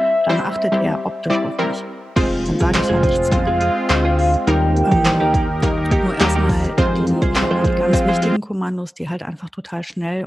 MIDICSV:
0, 0, Header, 1, 8, 480
1, 0, Start_track
1, 0, Key_signature, -4, "minor"
1, 0, Tempo, 576923
1, 1802, Time_signature, 4, 2, 24, 8
1, 6961, End_track
2, 0, Start_track
2, 0, Title_t, "Soft synth lead"
2, 0, Program_c, 0, 80
2, 0, Note_on_c, 0, 76, 116
2, 1289, Note_off_c, 0, 76, 0
2, 2283, Note_on_c, 0, 72, 93
2, 2729, Note_off_c, 0, 72, 0
2, 2762, Note_on_c, 0, 77, 107
2, 3209, Note_off_c, 0, 77, 0
2, 3243, Note_on_c, 0, 77, 111
2, 3723, Note_on_c, 0, 79, 127
2, 3735, Note_off_c, 0, 77, 0
2, 5162, Note_off_c, 0, 79, 0
2, 6122, Note_on_c, 0, 72, 107
2, 6600, Note_on_c, 0, 77, 121
2, 6613, Note_off_c, 0, 72, 0
2, 6961, Note_off_c, 0, 77, 0
2, 6961, End_track
3, 0, Start_track
3, 0, Title_t, "Clean electric guitar"
3, 0, Program_c, 1, 27
3, 1799, Note_on_c, 1, 60, 91
3, 1804, Note_on_c, 1, 65, 95
3, 1809, Note_on_c, 1, 68, 106
3, 2023, Note_off_c, 1, 60, 0
3, 2025, Note_off_c, 1, 65, 0
3, 2027, Note_off_c, 1, 68, 0
3, 2166, Note_on_c, 1, 68, 61
3, 2172, Note_on_c, 1, 65, 58
3, 2176, Note_on_c, 1, 60, 51
3, 2257, Note_off_c, 1, 68, 0
3, 2260, Note_off_c, 1, 65, 0
3, 2262, Note_off_c, 1, 60, 0
3, 2407, Note_on_c, 1, 68, 84
3, 2412, Note_on_c, 1, 65, 73
3, 2416, Note_on_c, 1, 60, 73
3, 2510, Note_off_c, 1, 60, 0
3, 2515, Note_off_c, 1, 65, 0
3, 2519, Note_off_c, 1, 68, 0
3, 2520, Note_on_c, 1, 60, 60
3, 2525, Note_on_c, 1, 65, 74
3, 2529, Note_on_c, 1, 68, 74
3, 2621, Note_off_c, 1, 60, 0
3, 2624, Note_off_c, 1, 65, 0
3, 2626, Note_off_c, 1, 68, 0
3, 2887, Note_on_c, 1, 68, 63
3, 2892, Note_on_c, 1, 65, 61
3, 2897, Note_on_c, 1, 60, 53
3, 2977, Note_off_c, 1, 68, 0
3, 2980, Note_off_c, 1, 65, 0
3, 2982, Note_off_c, 1, 60, 0
3, 2999, Note_on_c, 1, 60, 83
3, 3005, Note_on_c, 1, 65, 93
3, 3009, Note_on_c, 1, 68, 97
3, 3118, Note_off_c, 1, 68, 0
3, 3124, Note_off_c, 1, 65, 0
3, 3129, Note_off_c, 1, 60, 0
3, 3367, Note_on_c, 1, 68, 83
3, 3372, Note_on_c, 1, 65, 78
3, 3376, Note_on_c, 1, 60, 72
3, 3469, Note_off_c, 1, 60, 0
3, 3474, Note_off_c, 1, 65, 0
3, 3479, Note_off_c, 1, 68, 0
3, 3479, Note_on_c, 1, 60, 63
3, 3484, Note_on_c, 1, 65, 67
3, 3488, Note_on_c, 1, 68, 68
3, 3581, Note_off_c, 1, 60, 0
3, 3584, Note_off_c, 1, 65, 0
3, 3586, Note_off_c, 1, 68, 0
3, 3720, Note_on_c, 1, 58, 84
3, 3725, Note_on_c, 1, 63, 88
3, 3729, Note_on_c, 1, 67, 96
3, 3943, Note_off_c, 1, 58, 0
3, 3945, Note_off_c, 1, 63, 0
3, 3947, Note_off_c, 1, 67, 0
3, 4087, Note_on_c, 1, 67, 67
3, 4092, Note_on_c, 1, 63, 57
3, 4097, Note_on_c, 1, 58, 50
3, 4177, Note_off_c, 1, 67, 0
3, 4180, Note_off_c, 1, 63, 0
3, 4182, Note_off_c, 1, 58, 0
3, 4326, Note_on_c, 1, 67, 86
3, 4332, Note_on_c, 1, 63, 79
3, 4336, Note_on_c, 1, 58, 71
3, 4429, Note_off_c, 1, 58, 0
3, 4434, Note_off_c, 1, 63, 0
3, 4439, Note_off_c, 1, 67, 0
3, 4439, Note_on_c, 1, 58, 69
3, 4444, Note_on_c, 1, 63, 71
3, 4449, Note_on_c, 1, 67, 71
3, 4541, Note_off_c, 1, 58, 0
3, 4544, Note_off_c, 1, 63, 0
3, 4546, Note_off_c, 1, 67, 0
3, 4920, Note_on_c, 1, 58, 91
3, 4925, Note_on_c, 1, 63, 100
3, 4929, Note_on_c, 1, 67, 114
3, 5038, Note_off_c, 1, 67, 0
3, 5044, Note_off_c, 1, 63, 0
3, 5049, Note_off_c, 1, 58, 0
3, 5287, Note_on_c, 1, 67, 96
3, 5292, Note_on_c, 1, 63, 85
3, 5296, Note_on_c, 1, 58, 75
3, 5390, Note_off_c, 1, 58, 0
3, 5394, Note_off_c, 1, 63, 0
3, 5397, Note_off_c, 1, 67, 0
3, 5639, Note_on_c, 1, 65, 95
3, 5644, Note_on_c, 1, 68, 98
3, 5649, Note_on_c, 1, 72, 105
3, 5863, Note_off_c, 1, 65, 0
3, 5865, Note_off_c, 1, 68, 0
3, 5867, Note_off_c, 1, 72, 0
3, 6007, Note_on_c, 1, 72, 65
3, 6012, Note_on_c, 1, 68, 60
3, 6016, Note_on_c, 1, 65, 57
3, 6097, Note_off_c, 1, 72, 0
3, 6100, Note_off_c, 1, 68, 0
3, 6102, Note_off_c, 1, 65, 0
3, 6247, Note_on_c, 1, 72, 87
3, 6252, Note_on_c, 1, 68, 75
3, 6256, Note_on_c, 1, 65, 75
3, 6349, Note_off_c, 1, 65, 0
3, 6354, Note_off_c, 1, 68, 0
3, 6359, Note_off_c, 1, 72, 0
3, 6359, Note_on_c, 1, 65, 73
3, 6364, Note_on_c, 1, 68, 72
3, 6369, Note_on_c, 1, 72, 73
3, 6461, Note_off_c, 1, 65, 0
3, 6464, Note_off_c, 1, 68, 0
3, 6466, Note_off_c, 1, 72, 0
3, 6727, Note_on_c, 1, 72, 70
3, 6732, Note_on_c, 1, 68, 57
3, 6736, Note_on_c, 1, 65, 54
3, 6817, Note_off_c, 1, 72, 0
3, 6820, Note_off_c, 1, 68, 0
3, 6822, Note_off_c, 1, 65, 0
3, 6839, Note_on_c, 1, 65, 91
3, 6845, Note_on_c, 1, 68, 91
3, 6849, Note_on_c, 1, 72, 101
3, 6957, Note_off_c, 1, 72, 0
3, 6961, Note_off_c, 1, 65, 0
3, 6961, Note_off_c, 1, 68, 0
3, 6961, End_track
4, 0, Start_track
4, 0, Title_t, "Analog synth pad"
4, 0, Program_c, 2, 89
4, 1802, Note_on_c, 2, 56, 75
4, 1802, Note_on_c, 2, 60, 66
4, 1802, Note_on_c, 2, 65, 88
4, 3703, Note_off_c, 2, 56, 0
4, 3703, Note_off_c, 2, 60, 0
4, 3703, Note_off_c, 2, 65, 0
4, 3723, Note_on_c, 2, 51, 73
4, 3723, Note_on_c, 2, 63, 72
4, 3723, Note_on_c, 2, 67, 71
4, 3723, Note_on_c, 2, 70, 88
4, 5623, Note_off_c, 2, 63, 0
4, 5623, Note_off_c, 2, 67, 0
4, 5623, Note_off_c, 2, 70, 0
4, 5624, Note_off_c, 2, 51, 0
4, 5642, Note_on_c, 2, 56, 76
4, 5642, Note_on_c, 2, 60, 70
4, 5642, Note_on_c, 2, 65, 87
4, 6961, Note_off_c, 2, 56, 0
4, 6961, Note_off_c, 2, 60, 0
4, 6961, Note_off_c, 2, 65, 0
4, 6961, End_track
5, 0, Start_track
5, 0, Title_t, "Synth pluck"
5, 0, Program_c, 3, 84
5, 0, Note_on_c, 3, 55, 78
5, 0, Note_on_c, 3, 60, 68
5, 0, Note_on_c, 3, 64, 71
5, 0, Note_on_c, 3, 72, 83
5, 144, Note_off_c, 3, 55, 0
5, 145, Note_off_c, 3, 60, 0
5, 145, Note_off_c, 3, 64, 0
5, 146, Note_off_c, 3, 72, 0
5, 247, Note_on_c, 3, 55, 97
5, 248, Note_on_c, 3, 60, 87
5, 250, Note_on_c, 3, 64, 89
5, 251, Note_on_c, 3, 72, 102
5, 509, Note_off_c, 3, 55, 0
5, 509, Note_off_c, 3, 60, 0
5, 510, Note_off_c, 3, 64, 0
5, 511, Note_off_c, 3, 72, 0
5, 600, Note_on_c, 3, 55, 93
5, 601, Note_on_c, 3, 60, 85
5, 603, Note_on_c, 3, 64, 81
5, 604, Note_on_c, 3, 67, 101
5, 956, Note_off_c, 3, 55, 0
5, 957, Note_off_c, 3, 60, 0
5, 958, Note_off_c, 3, 64, 0
5, 958, Note_off_c, 3, 67, 0
5, 1080, Note_on_c, 3, 55, 86
5, 1081, Note_on_c, 3, 60, 82
5, 1083, Note_on_c, 3, 64, 80
5, 1084, Note_on_c, 3, 74, 98
5, 1259, Note_off_c, 3, 55, 0
5, 1260, Note_off_c, 3, 60, 0
5, 1261, Note_off_c, 3, 64, 0
5, 1261, Note_off_c, 3, 74, 0
5, 1320, Note_on_c, 3, 55, 86
5, 1321, Note_on_c, 3, 60, 79
5, 1323, Note_on_c, 3, 64, 80
5, 1324, Note_on_c, 3, 70, 96
5, 1676, Note_off_c, 3, 55, 0
5, 1677, Note_off_c, 3, 60, 0
5, 1678, Note_off_c, 3, 64, 0
5, 1678, Note_off_c, 3, 70, 0
5, 1800, Note_on_c, 3, 56, 99
5, 1801, Note_on_c, 3, 60, 90
5, 1803, Note_on_c, 3, 65, 90
5, 1804, Note_on_c, 3, 72, 113
5, 2156, Note_off_c, 3, 56, 0
5, 2157, Note_off_c, 3, 60, 0
5, 2158, Note_off_c, 3, 65, 0
5, 2158, Note_off_c, 3, 72, 0
5, 2280, Note_on_c, 3, 56, 73
5, 2281, Note_on_c, 3, 60, 67
5, 2283, Note_on_c, 3, 65, 67
5, 2284, Note_on_c, 3, 72, 82
5, 2636, Note_off_c, 3, 56, 0
5, 2637, Note_off_c, 3, 60, 0
5, 2638, Note_off_c, 3, 65, 0
5, 2638, Note_off_c, 3, 72, 0
5, 2760, Note_on_c, 3, 56, 74
5, 2762, Note_on_c, 3, 60, 69
5, 2763, Note_on_c, 3, 65, 68
5, 2764, Note_on_c, 3, 72, 82
5, 3116, Note_off_c, 3, 56, 0
5, 3117, Note_off_c, 3, 60, 0
5, 3118, Note_off_c, 3, 65, 0
5, 3119, Note_off_c, 3, 72, 0
5, 3239, Note_on_c, 3, 56, 89
5, 3241, Note_on_c, 3, 60, 82
5, 3242, Note_on_c, 3, 65, 80
5, 3244, Note_on_c, 3, 72, 99
5, 3596, Note_off_c, 3, 56, 0
5, 3597, Note_off_c, 3, 60, 0
5, 3597, Note_off_c, 3, 65, 0
5, 3598, Note_off_c, 3, 72, 0
5, 3720, Note_on_c, 3, 55, 80
5, 3722, Note_on_c, 3, 58, 77
5, 3723, Note_on_c, 3, 63, 79
5, 3724, Note_on_c, 3, 70, 96
5, 4076, Note_off_c, 3, 55, 0
5, 4077, Note_off_c, 3, 58, 0
5, 4078, Note_off_c, 3, 63, 0
5, 4079, Note_off_c, 3, 70, 0
5, 4200, Note_on_c, 3, 55, 77
5, 4201, Note_on_c, 3, 58, 67
5, 4203, Note_on_c, 3, 63, 67
5, 4204, Note_on_c, 3, 72, 82
5, 4556, Note_off_c, 3, 55, 0
5, 4557, Note_off_c, 3, 58, 0
5, 4558, Note_off_c, 3, 63, 0
5, 4558, Note_off_c, 3, 72, 0
5, 4680, Note_on_c, 3, 55, 89
5, 4681, Note_on_c, 3, 58, 81
5, 4682, Note_on_c, 3, 63, 80
5, 4684, Note_on_c, 3, 70, 99
5, 5036, Note_off_c, 3, 55, 0
5, 5037, Note_off_c, 3, 58, 0
5, 5038, Note_off_c, 3, 63, 0
5, 5038, Note_off_c, 3, 70, 0
5, 5160, Note_on_c, 3, 55, 106
5, 5161, Note_on_c, 3, 58, 98
5, 5162, Note_on_c, 3, 63, 95
5, 5164, Note_on_c, 3, 67, 121
5, 5516, Note_off_c, 3, 55, 0
5, 5517, Note_off_c, 3, 58, 0
5, 5518, Note_off_c, 3, 63, 0
5, 5518, Note_off_c, 3, 67, 0
5, 5640, Note_on_c, 3, 56, 103
5, 5641, Note_on_c, 3, 60, 97
5, 5643, Note_on_c, 3, 65, 93
5, 5644, Note_on_c, 3, 72, 115
5, 5996, Note_off_c, 3, 56, 0
5, 5997, Note_off_c, 3, 60, 0
5, 5998, Note_off_c, 3, 65, 0
5, 5998, Note_off_c, 3, 72, 0
5, 6120, Note_on_c, 3, 56, 72
5, 6122, Note_on_c, 3, 60, 67
5, 6123, Note_on_c, 3, 65, 68
5, 6124, Note_on_c, 3, 72, 82
5, 6476, Note_off_c, 3, 56, 0
5, 6477, Note_off_c, 3, 60, 0
5, 6478, Note_off_c, 3, 65, 0
5, 6479, Note_off_c, 3, 72, 0
5, 6600, Note_on_c, 3, 56, 74
5, 6601, Note_on_c, 3, 60, 69
5, 6603, Note_on_c, 3, 65, 67
5, 6604, Note_on_c, 3, 72, 81
5, 6956, Note_off_c, 3, 56, 0
5, 6957, Note_off_c, 3, 60, 0
5, 6958, Note_off_c, 3, 65, 0
5, 6958, Note_off_c, 3, 72, 0
5, 6961, End_track
6, 0, Start_track
6, 0, Title_t, "Analog synth bass"
6, 0, Program_c, 4, 38
6, 1802, Note_on_c, 4, 29, 102
6, 2096, Note_off_c, 4, 29, 0
6, 2169, Note_on_c, 4, 36, 89
6, 2361, Note_off_c, 4, 36, 0
6, 2409, Note_on_c, 4, 29, 86
6, 3075, Note_off_c, 4, 29, 0
6, 3242, Note_on_c, 4, 38, 90
6, 3626, Note_off_c, 4, 38, 0
6, 3722, Note_on_c, 4, 39, 102
6, 4016, Note_off_c, 4, 39, 0
6, 4089, Note_on_c, 4, 34, 94
6, 4281, Note_off_c, 4, 34, 0
6, 4329, Note_on_c, 4, 39, 91
6, 4995, Note_off_c, 4, 39, 0
6, 5162, Note_on_c, 4, 39, 93
6, 5546, Note_off_c, 4, 39, 0
6, 5642, Note_on_c, 4, 41, 102
6, 5936, Note_off_c, 4, 41, 0
6, 6009, Note_on_c, 4, 36, 87
6, 6201, Note_off_c, 4, 36, 0
6, 6249, Note_on_c, 4, 41, 91
6, 6915, Note_off_c, 4, 41, 0
6, 6961, End_track
7, 0, Start_track
7, 0, Title_t, "Muted clean electric guitar strokes"
7, 2040, Note_on_c, 9, 29, 39
7, 2124, Note_off_c, 9, 29, 0
7, 2280, Note_on_c, 9, 29, 44
7, 2364, Note_off_c, 9, 29, 0
7, 2648, Note_on_c, 9, 29, 44
7, 2731, Note_off_c, 9, 29, 0
7, 2760, Note_on_c, 9, 29, 41
7, 2844, Note_off_c, 9, 29, 0
7, 3128, Note_on_c, 9, 29, 46
7, 3211, Note_off_c, 9, 29, 0
7, 3240, Note_on_c, 9, 29, 43
7, 3323, Note_off_c, 9, 29, 0
7, 3961, Note_on_c, 9, 29, 53
7, 4044, Note_off_c, 9, 29, 0
7, 4568, Note_on_c, 9, 29, 58
7, 4651, Note_off_c, 9, 29, 0
7, 4680, Note_on_c, 9, 29, 40
7, 4763, Note_off_c, 9, 29, 0
7, 4807, Note_on_c, 9, 29, 42
7, 4890, Note_off_c, 9, 29, 0
7, 5048, Note_on_c, 9, 29, 41
7, 5131, Note_off_c, 9, 29, 0
7, 5161, Note_on_c, 9, 29, 50
7, 5244, Note_off_c, 9, 29, 0
7, 5400, Note_on_c, 9, 29, 43
7, 5483, Note_off_c, 9, 29, 0
7, 5528, Note_on_c, 9, 29, 49
7, 5611, Note_off_c, 9, 29, 0
7, 6487, Note_on_c, 9, 29, 47
7, 6570, Note_off_c, 9, 29, 0
7, 6600, Note_on_c, 9, 29, 38
7, 6684, Note_off_c, 9, 29, 0
7, 6961, End_track
8, 0, Start_track
8, 0, Title_t, "Drums"
8, 1802, Note_on_c, 9, 36, 126
8, 1802, Note_on_c, 9, 42, 91
8, 1802, Note_on_c, 9, 49, 98
8, 1885, Note_off_c, 9, 36, 0
8, 1885, Note_off_c, 9, 42, 0
8, 1885, Note_off_c, 9, 49, 0
8, 2044, Note_on_c, 9, 42, 74
8, 2127, Note_off_c, 9, 42, 0
8, 2169, Note_on_c, 9, 36, 88
8, 2169, Note_on_c, 9, 42, 51
8, 2252, Note_off_c, 9, 42, 0
8, 2253, Note_off_c, 9, 36, 0
8, 2280, Note_on_c, 9, 42, 99
8, 2282, Note_on_c, 9, 39, 85
8, 2364, Note_off_c, 9, 42, 0
8, 2366, Note_off_c, 9, 39, 0
8, 2522, Note_on_c, 9, 36, 106
8, 2524, Note_on_c, 9, 42, 86
8, 2605, Note_off_c, 9, 36, 0
8, 2608, Note_off_c, 9, 42, 0
8, 2761, Note_on_c, 9, 36, 105
8, 2764, Note_on_c, 9, 39, 61
8, 2764, Note_on_c, 9, 42, 102
8, 2844, Note_off_c, 9, 36, 0
8, 2847, Note_off_c, 9, 39, 0
8, 2847, Note_off_c, 9, 42, 0
8, 3000, Note_on_c, 9, 42, 85
8, 3083, Note_off_c, 9, 42, 0
8, 3241, Note_on_c, 9, 39, 93
8, 3243, Note_off_c, 9, 39, 0
8, 3243, Note_on_c, 9, 39, 115
8, 3243, Note_on_c, 9, 42, 90
8, 3326, Note_off_c, 9, 42, 0
8, 3327, Note_off_c, 9, 39, 0
8, 3482, Note_on_c, 9, 46, 71
8, 3565, Note_off_c, 9, 46, 0
8, 3609, Note_on_c, 9, 42, 57
8, 3692, Note_off_c, 9, 42, 0
8, 3722, Note_on_c, 9, 42, 91
8, 3805, Note_off_c, 9, 42, 0
8, 3964, Note_on_c, 9, 42, 72
8, 4047, Note_off_c, 9, 42, 0
8, 4089, Note_on_c, 9, 36, 90
8, 4089, Note_on_c, 9, 42, 52
8, 4172, Note_off_c, 9, 36, 0
8, 4172, Note_off_c, 9, 42, 0
8, 4200, Note_on_c, 9, 42, 99
8, 4202, Note_on_c, 9, 39, 86
8, 4284, Note_off_c, 9, 42, 0
8, 4285, Note_off_c, 9, 39, 0
8, 4442, Note_on_c, 9, 36, 101
8, 4444, Note_on_c, 9, 42, 82
8, 4525, Note_off_c, 9, 36, 0
8, 4527, Note_off_c, 9, 42, 0
8, 4681, Note_on_c, 9, 36, 103
8, 4683, Note_on_c, 9, 42, 102
8, 4684, Note_on_c, 9, 39, 61
8, 4764, Note_off_c, 9, 36, 0
8, 4766, Note_off_c, 9, 42, 0
8, 4767, Note_off_c, 9, 39, 0
8, 4920, Note_on_c, 9, 42, 86
8, 4922, Note_on_c, 9, 36, 99
8, 5004, Note_off_c, 9, 42, 0
8, 5005, Note_off_c, 9, 36, 0
8, 5161, Note_on_c, 9, 39, 90
8, 5163, Note_off_c, 9, 39, 0
8, 5163, Note_on_c, 9, 39, 114
8, 5163, Note_on_c, 9, 42, 83
8, 5246, Note_off_c, 9, 42, 0
8, 5247, Note_off_c, 9, 39, 0
8, 5403, Note_on_c, 9, 36, 98
8, 5403, Note_on_c, 9, 46, 71
8, 5486, Note_off_c, 9, 36, 0
8, 5486, Note_off_c, 9, 46, 0
8, 5529, Note_on_c, 9, 42, 55
8, 5612, Note_off_c, 9, 42, 0
8, 5641, Note_on_c, 9, 42, 93
8, 5642, Note_on_c, 9, 36, 122
8, 5724, Note_off_c, 9, 42, 0
8, 5725, Note_off_c, 9, 36, 0
8, 5883, Note_on_c, 9, 42, 76
8, 5967, Note_off_c, 9, 42, 0
8, 6007, Note_on_c, 9, 42, 51
8, 6009, Note_on_c, 9, 36, 89
8, 6091, Note_off_c, 9, 42, 0
8, 6092, Note_off_c, 9, 36, 0
8, 6120, Note_on_c, 9, 42, 99
8, 6121, Note_on_c, 9, 39, 104
8, 6122, Note_off_c, 9, 39, 0
8, 6122, Note_on_c, 9, 39, 83
8, 6203, Note_off_c, 9, 42, 0
8, 6205, Note_off_c, 9, 39, 0
8, 6361, Note_on_c, 9, 36, 106
8, 6364, Note_on_c, 9, 42, 89
8, 6445, Note_off_c, 9, 36, 0
8, 6447, Note_off_c, 9, 42, 0
8, 6601, Note_on_c, 9, 36, 102
8, 6603, Note_on_c, 9, 42, 103
8, 6604, Note_on_c, 9, 39, 64
8, 6684, Note_off_c, 9, 36, 0
8, 6687, Note_off_c, 9, 39, 0
8, 6687, Note_off_c, 9, 42, 0
8, 6840, Note_on_c, 9, 42, 91
8, 6923, Note_off_c, 9, 42, 0
8, 6961, End_track
0, 0, End_of_file